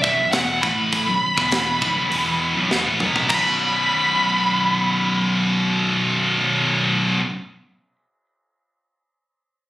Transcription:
0.02 B0 B1 F#2 E5, kick
0.18 B0 B1 F#2
0.32 E1 E2 B2 E3 F#5, snare, open hi-hat
0.62 A1 A2 E3 A3 B5, kick
0.92 kick, open hi-hat
1.07 B0 B1 F#2
1.36 E1 E2 B2 E3, kick
1.52 snare, open hi-hat
1.82 C#1 C#2 G#2, kick
1.95 B0 B1 F#2
2.10 E1 E2 B2 E3, open hi-hat
2.55 B0 B1 F#2
2.71 E1 E2 B2, snare
2.85 A1 A2 E3
3.00 B1 B2 F#3 B3, mid tom
3.16 floor tom
3.29 B0 B1 F#2 B5, kick, crash
3.33 B2

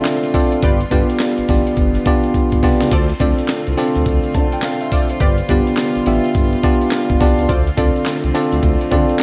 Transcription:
Already playing: D3 A3 C4 D4 F4 A4 D5 E5
0.05 snare, clap, closed hi-hat, tambourine
0.23 closed hi-hat
0.34 C4 D4 F4 A4 C5 D5, kick, open hi-hat, tambourine
0.52 closed hi-hat
0.62 G1 G3 B3 F4 G4 B4 D5, kick, closed hi-hat, tambourine
0.80 closed hi-hat
0.91 G1 B3 D4 F4 G4 B4 D5, kick, closed hi-hat, tambourine
1.10 closed hi-hat
1.20 snare, clap, closed hi-hat, tambourine
1.38 A1, closed hi-hat
1.48 A1 B3 D4 F4 G4 D5, kick, open hi-hat, tambourine
1.67 closed hi-hat
1.77 G1, kick, closed hi-hat, tambourine
1.95 closed hi-hat
2.05 B3 D4 F4 G4 D5, kick, closed hi-hat
2.24 closed hi-hat
2.34 kick, closed hi-hat
2.52 G1, kick, closed hi-hat
2.63 C2 B3 D4 F4 G4 D5, kick, open hi-hat
2.81 C#2, snare, closed hi-hat
2.91 D2 A3 C4 F4 A4 C5 D5, kick, crash, tambourine
3.09 closed hi-hat
3.20 D2 C4 D4 F4 A4 C5 D5, kick, closed hi-hat, tambourine
3.38 closed hi-hat
3.48 snare, clap, closed hi-hat, tambourine
3.67 C2, closed hi-hat
3.77 C4 D4 F4 A4 D5, snare, closed hi-hat, tambourine
3.95 D2, closed hi-hat
4.06 D2, kick, closed hi-hat, tambourine
4.24 closed hi-hat
4.34 D3 A5, kick, closed hi-hat
4.52 G5, closed hi-hat
4.62 F5, snare, clap, closed hi-hat, tambourine
4.81 E5, closed hi-hat
4.91 F4 A4 C5 D5, kick, open hi-hat, tambourine
5.09 C5, closed hi-hat
5.20 G1 G3 B3 F4 G4 B4 D5, kick, closed hi-hat, tambourine
5.38 closed hi-hat
5.49 G1 B3 D4 F4 G4 B4 D5, kick, closed hi-hat, tambourine
5.67 closed hi-hat
5.77 snare, clap, closed hi-hat, tambourine
5.96 A1, closed hi-hat
6.06 A1 B3 D4 F4 G4 E5, closed hi-hat, tambourine
6.24 closed hi-hat
6.35 G1, kick, closed hi-hat, tambourine
6.53 closed hi-hat
6.63 B3 D4 F4 G4 D5, kick, closed hi-hat
6.81 closed hi-hat
6.91 F5, snare, clap, closed hi-hat, tambourine
7.10 G1, kick, closed hi-hat
7.20 C2 B3 D4 F4 G4 D5 A5, kick, open hi-hat, tambourine
7.39 C#2, closed hi-hat
7.49 D2 D3 A3 C4 F4 A4 C5 D5, kick, closed hi-hat, tambourine
7.67 closed hi-hat
7.77 D2 C4 D4 F4 A4 C5 D5, kick, closed hi-hat, tambourine
7.96 closed hi-hat
8.06 snare, clap, closed hi-hat, tambourine
8.24 C2, closed hi-hat
8.34 C4 D4 F4 A4 D5, snare, closed hi-hat, tambourine
8.52 D2, closed hi-hat
8.63 D2, kick, closed hi-hat, tambourine
8.81 closed hi-hat
8.91 D3 C4 D4 F4 A4 D5, kick, closed hi-hat
9.09 closed hi-hat
9.19 clap

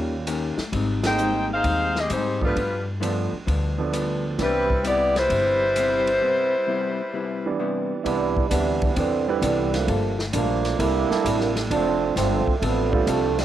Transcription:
Already playing: D#2 D#3 G3 A#3 C#4 F4 G4
0.27 D#3 A#3 C#4 G4, hi-hat pedal, ride
0.57 muted upright bass stroke, snare
0.72 G#1 G#2 G3 C4 D#4, kick, ride
1.03 G#3 A#3 C4 D#4 G5, snare, ride
1.08 D#4 G#4 C5
1.18 G#2 G3 C4 D#4, hi-hat pedal
1.54 D#4 G#4 C5 F5
1.63 D#2 G#2 G3 C4 D#4, kick, ride
1.96 snare
2.00 C4 G4 G#4 D#5
2.09 G#2 G3 C4 D#4 G4 C5, hi-hat pedal, ride
2.14 G#3 D#4
2.41 F3 A3 B3 D4 F4, kick
2.45 G3 D4 B4
2.55 G2 F3 B3 D4, kick, ride
3.00 G2 F3 A3 B3 D4, hi-hat pedal, ride
3.32 muted upright bass stroke
3.46 D2 G2 F3 B3 D4, kick, ride
3.78 F3 A3 B3 D4
3.92 G2 F3 B3 D4, hi-hat pedal, ride
4.38 C2 C3 E3 G3 B3 D4 E4, kick, snare, ride
4.42 G3 C4 B4
4.70 kick
4.83 C3 G3 B3 E4, hi-hat pedal, ride
4.87 B3 G4 D5
5.16 G3 E4 B4 C5, snare, ride
5.30 G1 C3 G3 B3 E4, kick, ride
5.76 C3 G3 B3 E4, hi-hat pedal, ride
6.07 ride
6.21 C3 G3 B3 E4
6.67 C3 G3 B3 E4
7.13 C3 G3 B3 E4
7.46 E3 G3 B3 D4
7.59 C3 G3 B3 E4
8.04 C2 C3 E3 G3 B3 D4 E4, kick, ride
8.37 kick
8.49 D2 C3 E3 G3 B3 D4, kick, hi-hat pedal, ride
8.82 kick, ride
8.95 E2 C3 D3 E3 G3 B3 C4 D4, kick, ride
9.28 G3 C4 D4 E4 B4
9.42 C2 C3 D3 E3 G3 B3 D4, kick, hi-hat pedal, ride
9.73 D3 F3 A3 A#3, snare, ride
9.87 G1 G3 A#3 F4 A4, kick, ride
10.19 snare
10.33 A#1 F3 G3 A3 A#3 D4 F4 A4, kick, hi-hat pedal, ride
10.65 snare, ride
10.78 C2 C3 G3 A#3 D4 E4 A4, kick, ride
11.09 G3 A#3 D4 E4 A4, snare
11.24 A1 C3 A#3 E4 A4, kick, hi-hat pedal, ride
11.41 snare
11.56 snare, ride
11.71 F1 F3 A3 C4 D4 A4, kick, ride
12.16 G1 D3 F3 A3 C4 D4 A4, kick, snare, hi-hat pedal, ride
12.47 muted upright bass stroke, kick
12.58 A1 F3 A3, kick, ride
12.63 D3 F3 A3 B3 C4 D4 A4
12.91 G3 A3 C4 D4 F4, kick
13.07 C2 F3 C4 D4 A4, hi-hat pedal, ride
13.11 C3 D3 F3 A3
13.38 B2 D3 F3 G3, snare, ride

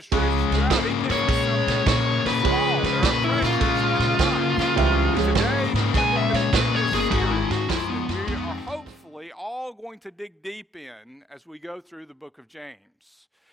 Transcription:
0.12 C#2 C#3 F3 G#3 C#4 F4 G#4, kick, ride
0.51 C#2, snare, ride
0.70 G#2 C#3 A#3, kick, snare, ride
1.09 G#2 C#3 A#3 C#5, snare, ride
1.28 A#2 C#3 G#3, kick, ride
1.67 A#2, snare, ride
1.86 A#2 C#3 A#3 C#5, kick, snare, ride
2.25 A#2 C#3 A#3 B4, snare, ride
2.43 C#3 F3 G#3 C#4 F4 G#4, kick, ride
2.83 C#3 B4, snare, ride
3.03 A#2 C#3 A#3, kick, snare, ride
3.24 E4
3.42 A#2 C#3 A#3 F4, snare, ride
3.61 A#2 C#3 G#3, kick, ride
3.99 A#2, snare, ride
4.19 C#3 A#3, kick, snare, ride
4.57 C#3 A#3, snare, ride
4.76 C#2 C#3 E3 G3 G#3 C4 E4 G4, kick, ride
5.15 C#2 F3 G#3 C#4 F4 G#4, snare, ride
5.35 G#2 C#3 A#3, kick, snare, ride
5.73 G#2 C#3 A#3, snare, ride
5.94 A#2 C#3 G#3 G#5, kick, snare, ride
6.17 E5
6.33 A#2 C#5, snare, ride
6.53 A#2 C#3 A#3 B4, kick, snare, ride
6.75 C#5
6.92 G1 C#3 A#3 G#4, snare, ride
7.11 G#1 G#2 D#3 F#4, kick, ride
7.31 E4
7.50 G#2 F#4, snare, ride
7.69 F#2 G#2 F3 E4, kick, snare, ride
7.89 B3
8.08 F#2 G#2 F3, snare, ride
8.28 F2 G#2 D#3 B3, kick, ride
8.49 C4
8.67 F2, snare, ride
8.85 G#2 D#3 F3 G#3 C4 D#4 G#4, kick, snare, ride
9.25 G#2 F3, snare, ride

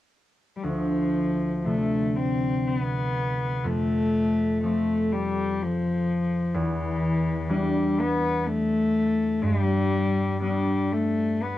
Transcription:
0.56 G3
0.63 D2 F3
1.64 C3 D3 F3 A3
2.16 C4
2.67 B3
3.64 F2 A3
4.63 F3 A3 C4
5.12 G3
5.61 F3
6.54 E2 E3
7.49 E3 G3 D4
8.00 B3
8.46 A3
9.42 G2 G3
10.40 G3 B3 D4
10.92 A3
11.42 B3

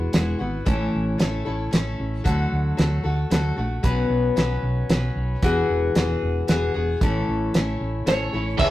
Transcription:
Already playing: G#3 B3 E4 F#4
0.13 E1 G#3 B3 E4 F#4, snare, closed hi-hat
0.38 G#1 B3 E4 F#4
0.65 A1 A2 E3 A3 C#4 E4 A4, kick, closed hi-hat
0.95 A1
1.18 A1 A3 C#4 E4 A4, snare, closed hi-hat
1.45 A1 A3 C#4 E4 A4
1.71 A1 A3 C#4 E4 A4, snare, closed hi-hat
2.00 A1
2.24 D2 D3 F#3 A3 F#4 A4, kick, closed hi-hat
2.52 D2
2.77 D2 F#3 A3 F#4 A4, snare, closed hi-hat
3.04 D2 A3 F#4 A4
3.30 D2 F#3 A3 F#4 A4, snare, closed hi-hat
3.56 A#1 A3 F#4 A4
3.83 B1 B2 F#3 B3 C#4 B4, kick, closed hi-hat
4.10 B1
4.36 B1 F#3 B3 C#4 B4, snare, closed hi-hat
4.63 B1
4.89 B1 F#3 B3 C#4 B4, snare, closed hi-hat
5.16 B1
5.42 E1 E3 B3 F#4 G#4, kick, closed hi-hat
5.69 E1
5.95 E1 E3 B3 F#4 G#4, snare, closed hi-hat
6.22 E1
6.47 E1 E3 B3 F#4 G#4, snare, closed hi-hat
6.74 E1 B3 F#4 G#4
7.01 A1 A2 E3 A3 C#4 E4 A4, kick, closed hi-hat
7.28 A1
7.54 A1 A3 C#4 E4 A4, snare, closed hi-hat
7.81 A1
8.06 A1 A3 C#4 E4 A4 C#5, snare, closed hi-hat
8.33 A1 A3 C#4 E4 A4
8.59 C#2 C#3 E3 G#3 C#4 E4 G#4 E5, kick, crash

